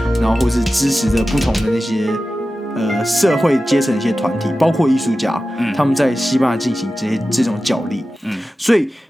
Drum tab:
HH |------x--------------x--------------------x-----------x-----------x-----------x-----------x-----|------------------------------------------------------------------------------------------------|------------------------------------------------------------------------------------------------|------------------------------------------------------------------------------------------------|
CL |------------------x-----------------x-----------x-----------------x-----------x-----------------|------------------------------------------------------------------------------------------------|------------------------------------------------------------------------------------------------|------------------------------------------------------------------------------------------------|
SD |------------------------------------o-----------------------------------o-------o-------o-------|------------------------------------------------------------------------------------------------|------------------------------------------------------------------------------------------------|------------------------------------------------------------------------------------------------|
T2 |------------------------------------------------------------o-----------------------------o-----|------------------------------------------------------------------------------------------------|------------------------------------------------------------------------------------------------|------------------------------------------------------------------------------------------------|
BD |---------------------o--------------o-----------------------o--------------------o--------------|------------------------------------------------------------------------------------------------|------------------------------------------------------------------------------------------------|------------------------------------------------------------------------------------------------|

HH |------------------------------------------------------------------------------------------------|
CL |------------------------------------------------------------------------------------------------|
SD |------------------------------------------------------------------------------------------------|
T2 |------------------------------------------------------------------------------------------------|
BD |------------------------------------------------------------------------------------------------|